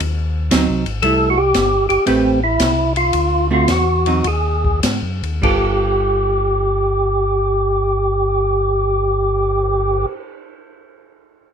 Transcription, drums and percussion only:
0.00 kick soft
0.00 ride medium
0.51 kick soft
0.51 snare medium
0.51 hi-hat pedal medium
0.51 ride medium
0.86 ride soft
1.03 kick soft
1.03 ride medium
1.54 kick soft
1.54 snare medium
1.54 hi-hat pedal soft
1.54 ride medium
1.90 ride soft
2.07 kick soft
2.07 ride medium
2.60 kick soft
2.60 snare medium
2.60 hi-hat pedal soft
2.60 ride medium
2.96 ride soft
3.13 kick soft
3.13 ride medium
3.68 kick soft
3.68 snare medium
3.68 hi-hat pedal medium
3.68 ride medium
4.06 ride soft
4.24 kick soft
4.24 ride medium
4.64 kick soft
4.83 kick soft
4.83 snare medium
4.83 hi-hat pedal medium
4.83 ride medium
5.23 ride soft
5.43 kick soft
5.43 crash medium
5.85 cymbal swell soft

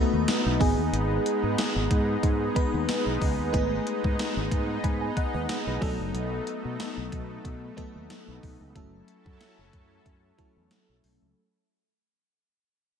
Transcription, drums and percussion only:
0.28 snare loud
0.28 closed hi-hat loud
0.28 tambourine medium
0.61 kick loud
0.61 open hi-hat medium
0.94 closed hi-hat medium
1.26 closed hi-hat medium
1.58 snare loud
1.58 closed hi-hat medium
1.58 tambourine medium
1.91 kick medium
1.91 closed hi-hat medium
2.23 kick medium
2.23 closed hi-hat medium
2.56 kick loud
2.56 closed hi-hat medium
2.89 snare loud
2.89 closed hi-hat loud
2.89 tambourine medium
3.22 kick medium
3.22 open hi-hat medium
3.54 kick loud
3.54 closed hi-hat medium
3.87 closed hi-hat medium
4.04 kick medium
4.19 snare loud
4.19 closed hi-hat medium
4.19 tambourine medium
4.51 kick medium
4.51 closed hi-hat medium
4.84 kick loud
4.84 closed hi-hat medium
5.17 kick loud
5.17 closed hi-hat medium
5.49 snare loud
5.49 closed hi-hat loud
5.49 tambourine medium
5.82 kick loud
5.82 open hi-hat medium
6.15 closed hi-hat medium
6.47 closed hi-hat medium
6.80 snare loud
6.80 closed hi-hat loud
6.80 tambourine medium
7.12 kick medium
7.12 closed hi-hat medium
7.45 kick medium
7.45 closed hi-hat medium
7.78 kick loud
7.78 closed hi-hat medium
8.10 snare loud
8.10 closed hi-hat loud
8.10 tambourine medium
8.43 kick medium
8.43 open hi-hat medium
8.76 kick loud
8.76 closed hi-hat medium
9.08 closed hi-hat medium
9.26 kick medium
9.41 snare loud
9.41 closed hi-hat medium
9.41 tambourine medium
9.73 kick medium
9.73 closed hi-hat medium
10.06 kick medium
10.06 closed hi-hat medium
10.39 kick loud
10.39 closed hi-hat medium
10.71 snare loud
10.71 closed hi-hat loud
10.71 tambourine medium
11.04 open hi-hat medium

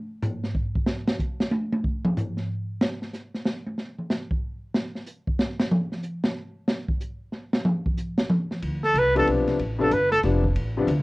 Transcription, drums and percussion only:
0.23 floor tom medium
0.23 hi-hat pedal medium
0.44 snare soft
0.55 kick medium
0.75 kick medium
0.86 snare medium
1.07 snare medium
1.19 kick medium
1.19 hi-hat pedal medium
1.40 snare medium
1.51 high tom medium
1.72 high tom medium
1.84 kick medium
2.04 mid tom medium
2.17 floor tom medium
2.17 hi-hat pedal medium
2.37 snare soft
2.81 snare medium
3.02 snare soft
3.13 snare soft
3.13 hi-hat pedal medium
3.35 snare soft
3.46 snare medium
3.67 high tom soft
3.78 snare soft
3.99 mid tom soft
4.10 snare medium
4.10 hi-hat pedal medium
4.31 kick medium
4.75 snare loud
4.95 snare soft
5.06 hi-hat pedal medium
5.27 kick medium
5.39 snare loud
5.60 snare medium
5.71 mid tom loud
5.92 snare soft
6.03 hi-hat pedal medium
6.24 snare loud
6.68 snare loud
6.88 kick medium
7.00 hi-hat pedal medium
7.32 snare soft
7.53 snare medium
7.65 mid tom medium
7.86 kick medium
7.97 hi-hat pedal medium
8.18 snare loud
8.30 mid tom medium
8.51 snare soft
8.62 ride medium
8.83 snare soft
8.95 hi-hat pedal soft
8.95 ride medium
9.16 ride soft
9.27 ride medium
9.48 snare soft
9.48 ride soft
9.59 ride medium
9.91 hi-hat pedal medium
9.91 ride medium
10.12 snare soft
10.12 ride soft
10.23 snare soft
10.23 ride medium
10.44 kick medium
10.56 ride medium
10.88 hi-hat pedal soft
10.88 ride medium

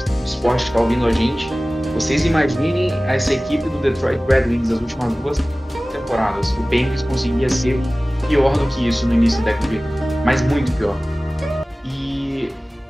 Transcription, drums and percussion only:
0.06 kick loud
0.06 crash loud
0.06 ride medium
0.42 ride medium
0.77 ride medium
1.13 snare loud
1.13 ride medium
1.48 ride medium
1.83 ride medium
2.18 kick medium
2.18 ride medium
2.54 ride medium
2.89 ride medium
3.25 snare loud
3.25 ride medium
3.60 ride medium
3.95 ride medium
4.30 kick loud
4.30 ride medium
4.66 ride medium
5.01 ride medium
5.36 snare loud
5.36 ride medium
5.72 ride medium
6.07 ride medium
6.43 kick medium
6.43 ride medium
6.78 ride medium
7.14 ride medium
7.49 snare loud
7.49 ride medium
7.84 ride medium
8.20 snare soft
8.20 ride medium
8.55 kick loud
8.55 ride medium
8.91 ride medium
9.26 snare soft
9.26 ride medium
9.61 snare loud
9.61 ride medium
9.97 ride medium
10.33 ride medium
10.67 kick medium
10.67 ride medium
11.03 ride medium
11.39 ride medium

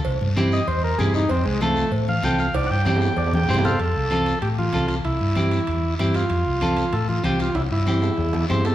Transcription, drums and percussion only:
0.05 cowbell medium
0.05 long guiro medium
0.21 low conga medium
0.37 high conga medium
0.37 short guiro medium
0.52 short guiro medium
0.67 cowbell medium
0.67 long guiro medium
0.99 high conga medium
0.99 low conga medium
0.99 short guiro medium
1.14 short guiro medium
1.29 cowbell loud
1.29 long guiro medium
1.61 high conga medium
1.61 short guiro medium
1.76 short guiro medium
1.91 cowbell medium
1.91 long guiro medium
2.08 high conga medium
2.23 high conga medium
2.23 short guiro medium
2.38 short guiro medium
2.54 cowbell loud
2.54 high timbale medium
2.54 long guiro medium
2.64 high timbale loud
2.85 high conga medium
2.85 high timbale medium
2.85 short guiro medium
2.96 low timbale medium
3.01 short guiro medium
3.07 low timbale medium
3.17 cowbell medium
3.17 low timbale medium
3.17 long guiro medium
3.27 low timbale medium
3.33 high conga medium
3.33 low timbale medium
3.44 low conga medium
3.49 short guiro medium
3.54 low conga loud
3.58 low timbale loud
3.64 low conga loud
3.64 short guiro medium
3.69 low timbale medium
3.80 high timbale medium
3.80 long guiro medium
4.11 high conga medium
4.11 high timbale medium
4.11 short guiro medium
4.26 high timbale medium
4.26 short guiro medium
4.42 high timbale medium
4.42 long guiro medium
4.58 high conga medium
4.73 high conga medium
4.73 high timbale medium
4.73 short guiro medium
4.88 high timbale medium
4.88 short guiro medium
5.05 high timbale medium
5.05 long guiro medium
5.35 high conga medium
5.35 high timbale medium
5.35 short guiro medium
5.51 high timbale medium
5.51 short guiro medium
5.67 high timbale medium
5.67 long guiro medium
5.99 high conga medium
5.99 high timbale medium
5.99 short guiro medium
6.14 high timbale medium
6.14 short guiro medium
6.30 high timbale medium
6.30 long guiro medium
6.61 high conga medium
6.61 high timbale medium
6.61 short guiro medium
6.77 high timbale medium
6.77 short guiro medium
6.93 high timbale medium
6.93 long guiro medium
7.09 high conga medium
7.24 high conga medium
7.24 high timbale medium
7.24 short guiro medium
7.39 high timbale medium
7.39 short guiro medium
7.55 high timbale loud
7.55 long guiro medium
7.86 high conga medium
7.86 high timbale medium
7.86 short guiro medium
8.02 low timbale medium
8.02 short guiro medium
8.17 low timbale medium
8.17 long guiro medium
8.33 high conga medium
8.33 low timbale medium
8.49 high conga medium
8.49 low timbale medium
8.49 short guiro medium
8.65 low timbale medium
8.65 short guiro medium

